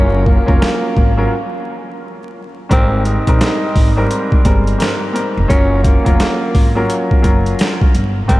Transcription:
0.00 0.37 F#1 loud
0.00 0.42 F#3 medium
0.00 0.22 C#4 loud
0.00 0.43 C#4 medium
0.00 0.43 F4 medium
0.00 0.43 A#4 loud
0.26 1.27 A#3 medium
0.26 kick loud
0.46 0.59 F1 medium
0.46 1.10 F#3 medium
0.46 1.10 C#4 medium
0.46 1.11 F4 medium
0.46 1.11 A#4 loud
0.46 kick medium
0.62 snare loud
0.97 1.25 G#1 medium
0.97 kick loud
1.17 1.31 F#3 medium
1.17 1.31 C#4 medium
1.17 1.31 F4 medium
1.17 1.31 A#4 loud
2.69 3.16 G#1 loud
2.69 3.21 G#2 medium
2.69 3.22 G3 medium
2.69 3.22 C4 medium
2.69 3.03 C4 loud
2.69 3.22 A#4 loud
2.69 kick loud
2.69 closed hi-hat medium
3.05 4.28 D#4 medium
3.05 closed hi-hat medium
3.27 3.38 A#1 medium
3.27 3.90 G#2 medium
3.27 3.90 G3 medium
3.27 3.91 C4 medium
3.27 3.91 A#4 loud
3.27 kick medium
3.27 closed hi-hat medium
3.41 snare loud
3.41 closed hi-hat medium
3.76 4.04 G#1 medium
3.76 kick loud
3.76 open hi-hat medium
3.96 4.42 G#2 medium
3.96 4.42 G3 medium
3.96 4.42 C4 medium
3.96 4.42 A#4 loud
4.11 closed hi-hat medium
4.32 kick medium
4.45 4.73 G1 medium
4.45 4.77 G3 medium
4.45 4.78 G#3 medium
4.45 4.78 C4 medium
4.45 4.78 A#4 loud
4.45 kick medium
4.45 closed hi-hat medium
4.67 closed hi-hat medium
4.78 5.11 G#2 medium
4.78 5.12 G3 medium
4.78 5.13 C4 medium
4.78 5.13 A#4 medium
4.78 snare loud
4.78 closed hi-hat medium
5.13 5.47 G#2 medium
5.13 5.47 G3 medium
5.13 5.47 C4 medium
5.13 5.48 A#4 medium
5.13 closed hi-hat medium
5.37 5.48 F1 medium
5.48 5.95 F#1 medium
5.48 6.00 F#3 medium
5.48 6.01 C#4 medium
5.48 5.81 C#4 loud
5.48 6.01 F4 medium
5.48 6.01 A#4 loud
5.48 kick loud
5.48 closed hi-hat medium
5.84 7.07 A#3 medium
5.84 kick loud
5.84 closed hi-hat medium
6.04 6.17 F1 medium
6.04 6.68 F#3 medium
6.04 6.68 C#4 medium
6.04 6.69 F4 medium
6.04 6.69 A#4 loud
6.04 kick medium
6.04 closed hi-hat medium
6.20 snare loud
6.20 closed hi-hat medium
6.55 6.83 G#1 medium
6.55 kick loud
6.55 open hi-hat medium
6.75 7.21 F#3 medium
6.75 7.21 C#4 medium
6.75 7.21 F4 medium
6.75 7.21 A#4 loud
6.90 closed hi-hat medium
7.11 kick medium
7.22 7.52 F#1 medium
7.22 7.89 F#3 medium
7.22 7.89 C#4 medium
7.22 7.89 F4 medium
7.22 7.90 A#4 loud
7.22 kick medium
7.22 closed hi-hat medium
7.46 closed hi-hat medium
7.59 snare loud
7.59 closed hi-hat medium
7.82 kick loud
7.95 8.22 G1 medium
7.95 closed hi-hat medium
8.28 8.40 G#1 loud
8.28 8.40 G#2 medium
8.28 8.40 G3 medium
8.28 8.40 C4 loud
8.28 8.40 C4 medium
8.28 8.40 A#4 loud
8.28 kick loud
8.28 closed hi-hat medium

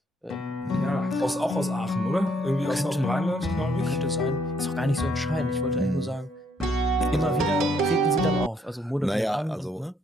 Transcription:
0.30 1.85 B2 soft
0.70 1.09 F#3 soft
1.11 1.50 D4 soft
1.50 1.87 F#3 soft
1.88 3.02 F#3 soft
2.27 2.64 D5 soft
2.65 3.03 D4 soft
3.03 3.41 F#3 soft
3.43 4.96 E2 medium
3.43 4.94 E3 medium
3.80 4.18 B3 soft
4.19 4.58 G4 soft
4.59 4.97 B3 soft
4.97 5.78 E2 medium
4.97 5.76 B2 soft
5.39 5.78 B3 soft
6.60 7.12 B1 medium
6.60 7.38 B2 medium
6.60 7.40 F#4 medium
7.00 7.63 B3 soft
7.00 7.63 D4 soft
7.00 7.63 F#4 soft
7.39 7.90 F#2 medium
7.39 8.15 D3 medium
7.39 7.60 A#4 medium
7.60 7.79 B4 medium
7.79 8.41 B3 soft
7.79 8.42 D4 soft
7.79 8.17 G4 medium
7.79 8.42 F#5 soft
8.17 8.46 B1 medium
8.17 8.46 F#3 medium
8.17 8.46 F#4 medium

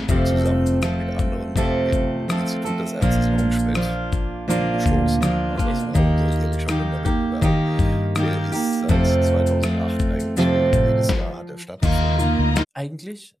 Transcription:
0.00 0.11 A4 medium
0.09 1.92 F1 loud
0.09 0.82 F2 medium
0.09 0.82 C3 medium
0.09 0.81 F3 medium
0.09 0.82 A3 medium
0.09 0.83 C4 medium
0.09 0.83 A4 medium
0.09 kick loud
0.09 shaker medium
0.45 shaker soft
0.66 shaker medium
0.82 1.56 F3 medium
0.82 1.56 A3 medium
0.82 1.57 C4 medium
0.82 1.57 A4 medium
0.82 cross-stick loud
0.82 shaker medium
1.19 kick medium
1.19 shaker soft
1.56 2.29 F2 medium
1.56 2.29 C3 medium
1.56 2.28 F3 medium
1.56 2.29 A3 medium
1.56 2.29 C4 medium
1.56 2.30 A4 medium
1.56 kick medium
1.56 shaker medium
1.92 2.62 A1 medium
1.92 kick medium
1.92 shaker soft
2.28 2.65 F3 medium
2.28 2.66 A3 medium
2.28 2.65 C4 medium
2.28 2.63 A4 medium
2.28 cross-stick loud
2.28 shaker medium
2.65 3.00 F3 soft
2.65 3.02 A3 medium
2.65 3.02 C4 medium
2.65 3.02 A4 medium
2.65 shaker soft
2.86 shaker soft
3.01 4.82 A#1 medium
3.01 3.75 A#2 medium
3.01 3.73 F3 medium
3.01 3.75 A#3 medium
3.01 3.75 D4 medium
3.01 3.76 F4 medium
3.01 kick loud
3.01 shaker medium
3.38 shaker soft
3.59 shaker medium
3.75 4.47 F3 medium
3.75 4.49 A#3 medium
3.75 4.48 D4 medium
3.75 4.49 F4 medium
3.75 cross-stick loud
3.75 shaker medium
4.12 kick medium
4.12 shaker soft
4.48 5.22 A#2 medium
4.48 5.19 F3 medium
4.48 5.21 A#3 medium
4.48 5.22 D4 medium
4.48 5.22 F4 medium
4.48 shaker medium
4.86 5.55 D2 medium
4.86 kick medium
4.86 shaker soft
5.21 5.58 F3 medium
5.21 5.59 A#3 medium
5.21 5.58 D4 medium
5.21 5.56 F4 medium
5.21 cross-stick loud
5.21 shaker medium
5.57 5.93 A#3 soft
5.57 5.95 D4 medium
5.57 5.95 F4 medium
5.57 kick medium
5.57 shaker soft
5.79 shaker soft
5.94 7.75 D#2 medium
5.94 6.67 D#3 medium
5.94 6.68 A#3 medium
5.94 6.69 D#4 medium
5.94 6.70 G4 medium
5.94 kick loud
5.94 shaker medium
6.32 shaker soft
6.53 shaker medium
6.68 7.05 D#3 medium
6.68 7.06 A#3 medium
6.68 7.05 D#4 medium
6.68 7.03 G4 medium
6.68 cross-stick loud
6.68 shaker medium
7.05 7.41 A#3 soft
7.05 7.42 D#4 soft
7.05 7.42 G4 medium
7.05 kick medium
7.05 shaker soft
7.41 8.15 D#3 medium
7.41 8.16 A#3 medium
7.41 8.16 D#4 medium
7.41 8.17 G4 medium
7.41 kick loud
7.41 shaker medium
7.79 8.49 G2 medium
7.79 kick medium
7.79 shaker soft
8.15 8.53 D#3 medium
8.15 8.53 A#3 medium
8.15 8.53 D#4 medium
8.15 8.51 G4 medium
8.15 cross-stick loud
8.15 shaker medium
8.52 8.90 A#3 soft
8.52 8.90 D#4 medium
8.52 8.89 G4 medium
8.52 shaker soft
8.72 shaker soft
8.89 9.63 F2 medium
8.89 10.69 F2 loud
8.89 9.63 C3 medium
8.89 9.62 F3 medium
8.89 9.63 A3 medium
8.89 9.64 C4 medium
8.89 9.64 A4 medium
8.89 kick loud
8.89 shaker medium
9.26 shaker soft
9.46 shaker medium
9.63 10.37 F3 medium
9.63 10.37 A3 medium
9.63 10.37 C4 medium
9.63 10.38 A4 medium
9.63 cross-stick loud
9.63 shaker medium
9.99 kick medium
9.99 shaker soft
10.20 shaker soft
10.37 11.10 F2 medium
10.37 11.10 C3 medium
10.37 11.61 F3 medium
10.37 11.11 A3 medium
10.37 11.11 C4 medium
10.37 11.11 A4 medium
10.37 shaker medium
10.73 11.07 A2 medium
10.73 kick medium
10.73 shaker soft
11.09 kick loud
11.09 snare medium
11.82 12.36 D#2 loud
11.82 12.19 D#3 medium
11.82 12.20 A#3 medium
11.82 12.19 D#4 medium
11.82 12.65 F4 medium
11.82 12.17 F4 medium
11.82 12.65 A#4 medium
11.82 12.65 D#5 medium
11.82 12.65 A#5 medium
11.82 kick loud
11.82 crash loud
11.82 shaker medium
12.18 12.54 A#3 soft
12.18 12.55 D#4 soft
12.18 12.55 F4 medium
12.18 shaker soft
12.39 12.65 D2 medium
12.55 12.65 A#3 medium
12.55 12.65 D#4 medium
12.55 12.65 F4 loud
12.55 snare loud
12.55 shaker medium

